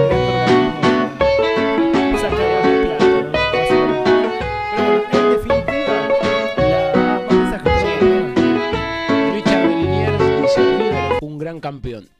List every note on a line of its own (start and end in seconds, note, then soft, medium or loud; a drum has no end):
0.00 0.10 A#4 medium
0.00 0.11 A#4 medium
0.00 0.12 C#5 medium
0.11 0.58 B1 medium
0.11 0.79 F#4 medium
0.11 0.80 F#4 medium
0.11 0.79 B4 loud
0.11 kick medium
0.11 ride soft
0.47 0.66 A3 medium
0.47 0.66 B3 soft
0.47 0.66 D4 medium
0.47 0.66 F#4 medium
0.47 snare medium
0.47 ride soft
0.82 1.02 A3 medium
0.82 1.02 B3 medium
0.82 1.02 D4 medium
0.82 1.02 F#4 medium
0.82 snare medium
0.82 ride soft
1.20 1.38 A4 medium
1.20 1.40 C#5 medium
1.20 kick medium
1.20 closed hi-hat soft
1.39 1.74 E4 medium
1.39 1.76 A4 medium
1.56 1.75 A3 medium
1.56 1.75 C#4 soft
1.56 1.76 E4 soft
1.56 1.75 A4 medium
1.56 closed hi-hat soft
1.78 1.96 C#4 medium
1.78 1.96 E4 medium
1.93 2.12 A3 medium
1.93 2.12 C#4 medium
1.93 2.13 C#4 medium
1.93 2.12 E4 soft
1.93 2.13 F#4 medium
1.93 2.12 A4 medium
1.93 snare medium
1.93 closed hi-hat soft
2.13 2.29 E4 medium
2.13 2.29 G#4 medium
2.29 2.96 F#4 medium
2.29 2.97 A4 medium
2.29 kick medium
2.29 closed hi-hat soft
2.63 2.82 A3 medium
2.63 2.82 C#4 medium
2.63 2.83 F#4 medium
2.63 2.83 A4 medium
2.63 closed hi-hat soft
2.99 3.18 A3 medium
2.99 3.18 C#4 medium
2.99 3.18 F#4 medium
2.99 3.19 A4 medium
2.99 snare medium
2.99 closed hi-hat soft
3.34 3.51 B4 medium
3.34 3.53 D#5 loud
3.34 kick medium
3.34 closed hi-hat soft
3.53 3.86 F#4 medium
3.53 3.89 B4 medium
3.69 3.89 A3 medium
3.69 3.88 B3 soft
3.69 3.88 D#4 medium
3.69 3.88 F#4 medium
3.69 closed hi-hat soft
3.89 4.06 D#4 medium
3.89 4.06 F#4 medium
4.05 4.24 A3 medium
4.05 4.24 B3 medium
4.05 4.24 D#4 soft
4.05 4.28 D#4 medium
4.05 4.24 F#4 medium
4.05 4.24 G#4 medium
4.05 snare medium
4.05 closed hi-hat soft
4.24 4.45 F#4 medium
4.24 4.41 A4 medium
4.40 5.14 G#4 medium
4.40 5.13 B4 medium
4.40 kick medium
4.40 closed hi-hat soft
4.76 4.96 G#3 medium
4.76 4.96 B3 soft
4.76 4.96 E4 soft
4.76 4.96 G#4 medium
4.76 closed hi-hat soft
5.12 5.32 G#3 medium
5.12 5.32 B3 medium
5.12 5.32 E4 medium
5.12 5.32 G#4 medium
5.12 snare medium
5.12 closed hi-hat soft
5.50 5.62 A1 medium
5.50 5.58 A4 medium
5.50 5.55 C#5 medium
5.50 kick medium
5.50 closed hi-hat soft
5.68 6.03 C#5 medium
5.68 6.02 E5 medium
5.86 6.05 A3 soft
5.86 6.06 C#4 soft
5.86 6.06 E4 medium
5.86 6.06 G#4 medium
5.86 closed hi-hat soft
6.10 6.20 A4 medium
6.10 6.20 C#5 medium
6.20 6.42 A3 medium
6.20 6.42 C#4 medium
6.20 6.55 C#5 medium
6.20 6.58 E5 medium
6.20 snare soft
6.20 closed hi-hat soft
6.24 6.42 E4 soft
6.24 6.42 G#4 medium
6.58 6.70 B1 medium
6.58 6.91 F#4 medium
6.58 6.95 C#5 medium
6.58 kick medium
6.58 closed hi-hat soft
6.94 7.13 F#3 soft
6.94 7.13 B3 medium
6.94 7.13 D#4 medium
6.94 7.13 F#4 medium
6.94 7.28 F#4 medium
6.94 7.27 B4 medium
6.94 closed hi-hat soft
7.29 7.48 F#3 medium
7.29 7.48 B3 medium
7.29 7.48 D#4 medium
7.29 7.48 F#4 medium
7.29 snare medium
7.29 closed hi-hat soft
7.65 7.78 E2 medium
7.65 7.86 G#4 medium
7.65 7.84 B4 loud
7.65 kick medium
7.65 closed hi-hat soft
7.84 8.04 E4 medium
7.84 8.02 G#4 medium
8.00 8.19 G#3 medium
8.00 8.19 B3 medium
8.00 8.37 B3 medium
8.00 8.19 E4 medium
8.00 8.19 F#4 medium
8.00 8.38 F#4 medium
8.00 closed hi-hat soft
8.36 8.55 G#3 medium
8.36 8.55 B3 medium
8.36 8.54 B3 medium
8.36 8.54 E4 medium
8.36 8.55 E4 soft
8.36 8.56 F#4 medium
8.36 snare medium
8.36 closed hi-hat soft
8.55 8.74 E4 medium
8.55 8.73 G#4 medium
8.72 8.84 A1 medium
8.72 9.46 E4 medium
8.72 9.46 A4 medium
8.72 kick medium
8.72 closed hi-hat soft
9.08 9.28 A3 medium
9.08 9.28 C#4 medium
9.08 9.28 E4 soft
9.08 9.28 A4 medium
9.08 closed hi-hat soft
9.45 9.65 A3 medium
9.45 9.65 C#4 medium
9.45 9.65 E4 medium
9.45 9.65 A4 medium
9.45 snare medium
9.45 closed hi-hat soft
9.64 9.82 C#4 medium
9.64 9.83 E4 medium
9.82 10.30 F#1 medium
9.82 10.06 C#4 medium
9.82 10.07 F#4 medium
10.07 10.19 E4 medium
10.07 10.19 G#4 medium
10.19 10.38 A3 medium
10.19 10.38 C#4 soft
10.19 10.39 E4 soft
10.19 10.39 F#4 medium
10.19 10.42 F#4 medium
10.19 10.45 A4 medium
10.44 10.59 A4 medium
10.44 10.55 C#5 medium
10.55 10.75 A3 medium
10.55 10.75 C#4 soft
10.55 10.75 E4 soft
10.55 10.75 F#4 medium
10.55 10.81 F#4 medium
10.55 10.80 B4 medium
10.80 10.94 F#4 medium
10.80 10.92 A4 medium
10.91 11.19 F1 medium
10.91 11.11 F4 medium
10.91 11.11 G#4 medium
11.11 11.19 G#4 medium
11.11 11.19 B4 medium